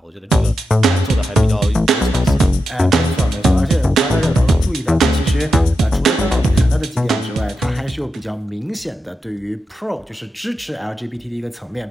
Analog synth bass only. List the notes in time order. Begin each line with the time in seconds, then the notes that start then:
0.32 A1
0.71 A2
0.84 F#2
1.36 A2
1.75 A1
2.01 B1
2.14 B1
2.27 C#2
2.40 F#1
2.80 F#2
2.93 E2
3.45 F#2
3.84 F#1
4.10 A1
4.23 E1
4.36 B1
4.49 E1
4.88 E2
5.01 D2
5.53 E2
5.92 F#1
6.18 G#1
6.32 B1
6.45 F#1
6.58 B1
6.97 B2
7.10 A2
7.62 B2
8.01 C#2
8.27 D2
8.40 E1
8.53 F#1